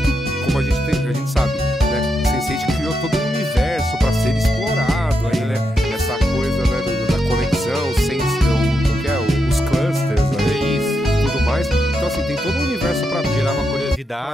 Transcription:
Already playing: C#2 C#3 B3 E4 B4
0.04 C#4, kick, closed hi-hat
0.26 F#2 F#4, closed hi-hat
0.49 C#2, snare, closed hi-hat
0.71 E4, kick, closed hi-hat
0.92 C#3, snare, closed hi-hat
1.14 C#4, snare, closed hi-hat
1.36 C#2 C#4 C#5, kick, closed hi-hat
1.58 C#2 F#4, closed hi-hat
1.80 D2 D3 A3 D4 F#4 D5, kick, closed hi-hat
2.03 closed hi-hat
2.25 D4 F#5, kick, snare, closed hi-hat
2.46 F#2 F#4, closed hi-hat
2.68 D2 E5, snare, closed hi-hat
2.91 F#4, closed hi-hat
3.12 D3 D4 D5, snare, closed hi-hat
3.34 F#4, closed hi-hat
3.57 D2 F#5, kick, closed hi-hat
3.78 E2 D4, closed hi-hat
4.00 A1 A3 E4 A4 C#5 E5, kick, closed hi-hat
4.22 closed hi-hat
4.44 C#4, kick, closed hi-hat
4.67 C#2 F#4, closed hi-hat
4.89 A1, snare, closed hi-hat
5.11 E4, kick, closed hi-hat
5.33 A2, snare, closed hi-hat
5.55 C#4, closed hi-hat
5.76 A1 C#4 A4, kick, closed hi-hat
5.85 G#4
5.92 A4
5.99 E2 F#4, closed hi-hat
6.20 F#1 F#3 C#4 A#4 C#5, kick, closed hi-hat
6.44 closed hi-hat
6.65 C#4 C#5, kick, closed hi-hat
6.87 A#1 F#4, closed hi-hat
7.09 F#1 A#4, snare, closed hi-hat
7.30 F#4, closed hi-hat
7.42 C#5
7.53 F#2 E4 A#4, snare, closed hi-hat
7.75 F#4 A#4, snare, closed hi-hat
7.97 F#1 G#4, kick, closed hi-hat
8.19 C#2 D4 F#4, closed hi-hat
8.41 C#2 C#3 B3 E4, kick, closed hi-hat
8.64 closed hi-hat
8.85 C#4, kick, closed hi-hat
9.06 F#2 F#4, closed hi-hat
9.29 C#2, snare, closed hi-hat
9.51 E4 D5, kick, snare, closed hi-hat
9.73 C#3 E5, snare, closed hi-hat
9.95 C#4, closed hi-hat
10.17 C#2 C#4 F#5, kick, snare
10.32 snare
10.39 G#1 F#4 G#4 G#5
10.46 snare
10.61 D2 D3 G#3 B3 C#4 E4
11.05 G#1 E4 G#4
11.27 E4 B4
11.38 D2
11.48 C#5
11.71 D2 B3 B4
11.93 E4 C#5
12.15 D2 C#5
12.37 E4 B4
12.48 E2
12.59 F#4
12.81 D2 D3 C#4 E4 F#4 D5
13.04 D5
13.24 A1 D4 C#5
13.47 D4
13.58 D2
13.91 D2 C#4

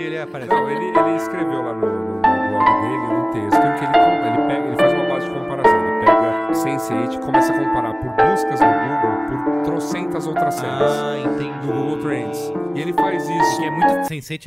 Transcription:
Already playing: D3 A3 F4 A5
0.51 A3 A#5
0.95 A2 E5 B5
1.39 E3
1.83 A3
2.24 C4 A5
2.60 C6
2.66 B5
3.10 E4
3.52 D2 F5 A5
3.94 A2 F5
4.37 D3
4.79 F3 D5
5.64 A3 A#5
6.06 A2 E5 B5
6.49 E3
6.91 C4
7.34 E4 A5
8.18 A4 G5
8.60 D2 F5 A5
9.03 A2
9.46 D3
9.91 F3
10.36 F5
10.80 A3 D5
11.25 D2
11.68 A2
12.12 D3
12.55 F3
12.98 D3 A5
13.40 A2 A#5
13.82 F#2 C#5 G#5

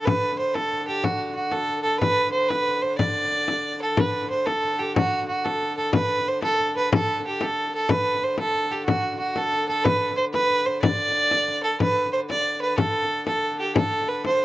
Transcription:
0.05 D3 B4, frame drum
0.39 C5, frame drum
0.54 A4, frame drum
0.73 frame drum
0.87 G4, frame drum
1.03 F#4, frame drum
1.35 F#4, frame drum
1.52 A4, frame drum
1.69 frame drum
1.83 A4, frame drum
1.99 B4, frame drum
2.32 C5, frame drum
2.49 B4, frame drum
2.68 frame drum
2.82 C5, frame drum
2.98 D5, frame drum
3.16 frame drum
3.32 frame drum
3.48 frame drum
3.82 A4
3.97 D3 B4, frame drum
4.30 C5, frame drum
4.45 A4, frame drum
4.64 frame drum
4.79 G4, frame drum
4.96 F#4, frame drum
5.28 F#4, frame drum
5.44 A4, frame drum
5.61 frame drum
5.77 A4, frame drum
5.93 B4, frame drum
6.26 C5, frame drum
6.42 A4, frame drum
6.60 frame drum
6.76 B4, frame drum
6.92 A4, frame drum
7.26 G4
7.41 A4, frame drum
7.75 A4
7.89 D3 B4, frame drum
8.22 C5, frame drum
8.38 A4, frame drum
8.54 frame drum
8.71 G4, frame drum
8.86 F#4, frame drum
9.19 F#4, frame drum
9.36 A4, frame drum
9.52 frame drum
9.68 A4, frame drum
9.84 B4, frame drum
10.17 C5, frame drum
10.33 B4, frame drum
10.50 frame drum
10.66 C5, frame drum
10.82 D5, frame drum
10.99 frame drum
11.31 frame drum
11.48 frame drum
11.63 A4
11.80 D3 B4, frame drum
11.97 frame drum
12.13 C5
12.29 D5, frame drum
12.61 B4
12.78 A4, frame drum
12.94 frame drum
13.26 A4, frame drum
13.59 G4
13.76 A4, frame drum
13.92 frame drum
14.08 B4
14.25 C5, frame drum

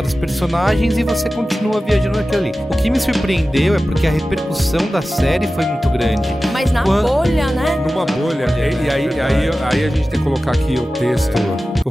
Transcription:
Already playing: C#2 C#3 C#4 F4 B4 D#5
0.08 kick, closed hi-hat
0.28 C2, open hi-hat
0.50 closed hi-hat
0.66 C#2 C#3 F3 B3 D#4 B4, kick, closed hi-hat
0.90 closed hi-hat
1.08 D#5, closed hi-hat
1.31 closed hi-hat
1.50 snare, closed hi-hat
1.73 closed hi-hat
1.89 B1 D#5, kick, closed hi-hat
2.14 snare, closed hi-hat
2.30 C#5, closed hi-hat
2.54 C#2, closed hi-hat
2.72 C#2 C#5, kick, closed hi-hat
2.95 snare, closed hi-hat
3.13 snare, closed hi-hat
3.37 kick, closed hi-hat
3.55 D#2 D#3 F#3 G#3 C#4 F4 G#4, closed hi-hat
3.78 closed hi-hat
3.95 A#4, kick, closed hi-hat
4.19 closed hi-hat
4.37 C#5, closed hi-hat
4.60 kick, closed hi-hat
4.79 snare, closed hi-hat
5.02 closed hi-hat
5.12 F5
5.18 F2 D#5, kick, closed hi-hat
5.43 snare, closed hi-hat
5.59 F5, closed hi-hat
5.83 C#2, kick, closed hi-hat
6.00 C#2 C#5, closed hi-hat
6.24 snare, closed hi-hat
6.42 snare, closed hi-hat
6.65 D#2, kick, closed hi-hat
6.86 C2, closed hi-hat
7.07 closed hi-hat
7.24 C#2 C#3 F3 B3 D#4 B4, kick, closed hi-hat
7.48 closed hi-hat
7.65 D#5, closed hi-hat
7.89 closed hi-hat
8.08 snare, closed hi-hat
8.30 closed hi-hat
8.47 B1 D#5, kick, closed hi-hat
8.71 snare, closed hi-hat
8.88 C#5, closed hi-hat
9.11 C#2, closed hi-hat
9.22 C5
9.29 C#2 C#5, kick, closed hi-hat
9.52 snare, closed hi-hat
9.71 G#1, snare, closed hi-hat
9.94 kick, closed hi-hat
10.11 D#2 D#3 C#4 D#4 G#4, closed hi-hat
10.36 closed hi-hat
10.52 A#4, kick, closed hi-hat
10.76 closed hi-hat
10.94 C#5, closed hi-hat
11.17 kick, closed hi-hat
11.35 F#3 G#3 C#4 F4 F5, snare, closed hi-hat
11.59 closed hi-hat
11.75 B1, kick, closed hi-hat

